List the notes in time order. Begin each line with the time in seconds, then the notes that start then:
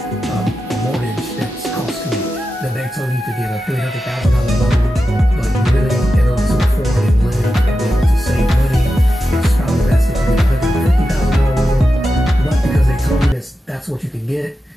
Already playing: D#3 G#3 B3 G#4 B4, riser
0.00 F#5
0.11 G#2 G#3 F#4 B4, cabasa
0.23 D#2, snare, open hi-hat, cabasa
0.35 G#1 F#3, cabasa
0.47 G#3 E4 G#5, kick, snare, cabasa
0.59 F#5, cabasa
0.70 E1 B3, snare, open hi-hat, cabasa
0.82 E1 G#3 E4 B4, cabasa
0.94 E5 G#5, kick, snare, cabasa
1.06 cabasa
1.18 E1 E4, kick, snare, open hi-hat, cabasa
1.29 E2 G#3 E4 B4, cabasa
1.41 G#3 E4 F#5, kick, snare, cabasa
1.53 cabasa
1.65 E1 B3, snare, open hi-hat, cabasa
1.76 E1 G#3 E4 B4, cabasa
1.88 E5, kick, snare, cabasa
2.01 cabasa
2.12 B1 E4, snare, open hi-hat, cabasa
2.24 E1 G#3 E4 B4, cabasa
2.36 G#5
2.48 F#5
2.83 G#5
3.30 F#5, reverse cymbal
3.77 E5
3.89 high tom
4.01 mid tom
4.13 mid tom
4.24 G#2 D#3 G#3 B3 F#4 B4 C#5, kick, crash, cabasa
4.37 cabasa
4.48 G#1 G#3 G#4 D#5, open hi-hat, cowbell, cabasa
4.60 G#1 G#2 G#3 F#4 B4, high conga, cabasa
4.72 G#4 G#5, kick, clap, cabasa
4.84 high bongo, cabasa
4.95 G#1 B3 B4 F#5, kick, open hi-hat, cabasa
5.07 G#2 G#3 F#4 B4, cowbell, cabasa
5.19 G#3 G#4, kick, cabasa
5.31 F#3 F#4, cabasa
5.43 G#1, open hi-hat, cabasa
5.55 G#2 B3 B4, cabasa
5.66 G#2 G#3 F#4 B4 D#5, kick, clap, cabasa
5.78 G#3 G#4, cabasa
5.90 G#2 G#3 F#4 B4 D#5, open hi-hat, cowbell, cabasa
6.02 G#1 F#3 F#4, cabasa
6.14 G#2 G#3 B3 F#4 B4, kick, cabasa
6.26 cabasa
6.37 G#1 G#3 G#4, open hi-hat, cabasa
6.49 G#1 G#2 G#3 F#4 B4, high conga, cabasa
6.61 G#4 G#5, kick, clap, open hi-hat, cabasa
6.73 high bongo, cabasa
6.85 G#1 B3 B4, open hi-hat, cabasa
6.96 G#2 G#3 F#4 B4, cabasa
7.08 G#3 G#4, kick, cabasa
7.20 F#3 F#4, cabasa
7.32 G#1, open hi-hat, cabasa
7.44 G#2 B3 B4, cabasa
7.55 G#2 G#3 F#4 B4 F#5, kick, clap, cabasa
7.67 G#3 G#4 D#5, cabasa
7.79 G#2 G#3 F#4 B4, open hi-hat, cabasa
7.91 G#1 F#3 F#4, cabasa
8.02 E3 G#3 E4 G#4 B4 E5 G#5, kick, cabasa
8.15 cabasa
8.26 E1 B3 B4, open hi-hat, cowbell, cabasa
8.38 E1 G#3 E4 B4, high conga, cabasa
8.50 E5 E6, kick, clap, cabasa
8.61 high bongo, cabasa
8.73 E1 E4 E5 F#5, kick, open hi-hat, cabasa
8.85 E2 G#3 E4 B4, cowbell, cabasa
8.97 B3 B4, kick, cabasa
9.09 G#3 G#4, cabasa
9.21 E1, open hi-hat, cabasa
9.33 E2 E4 E5, cabasa
9.44 G#3 E4 B4, kick, clap, cabasa
9.56 B3 B4, cabasa
9.68 E2 G#3 E4 B4, open hi-hat, cowbell, cabasa
9.80 E1 G#3 G#4, cabasa
9.91 G#3 E4 F#4 B4 E5, kick, cabasa
10.04 cabasa
10.15 E1 B3 B4, open hi-hat, cowbell, cabasa
10.27 E1 G#3 E4 B4, high conga, cabasa
10.39 E5 E6, kick, clap, open hi-hat, cabasa
10.50 high bongo, cabasa
10.62 E1 E4 E5 G#5, open hi-hat, cabasa
10.74 E2 G#3 E4 B4, cabasa
10.86 B3 B4 F#5, kick, cabasa
10.98 G#3 G#4, cabasa
11.10 E1, open hi-hat, cabasa
11.22 E1 G#3 G#4, cabasa
11.33 G#3 E4 G#4 B4 E5 G#5, kick, clap, cabasa
11.45 G#4 G#5, cabasa
11.57 E1 G#3 E4 G#4 B4 G#5, open hi-hat, high bongo, cabasa
11.69 E1 G#4 G#5, cabasa
11.80 B2 C#3 F#3 B3 C#4 D#4 C#5 D#5, kick, cabasa
11.93 cabasa
12.04 B1 B3 B4 F#5, open hi-hat, cowbell, cabasa
12.15 B1 B2 B3 D#4 C#5, high conga, cabasa
12.28 B4 B5, kick, clap, cabasa
12.40 high bongo, cabasa
12.51 B1 C#4 C#5 G#5, kick, open hi-hat, cabasa
12.63 F#1 B2 B3 D#4 C#5, cowbell, cabasa
12.75 B3 B4, kick, cabasa
12.87 F#3 F#4, cabasa
12.99 B1, open hi-hat, cabasa
13.11 F#1 C#4 C#5, cabasa
13.22 B2 B3 D#4 C#5 F#5, kick, clap, cabasa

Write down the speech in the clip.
um, or mortgage that's cost too much. The bank told you you could get a three hundred thousand dollar loan, but you really, in order to afford and live and be able to save money, it's probably best that you get a hundred and fifty thousand dollar loan but because they told you that that's what you can get,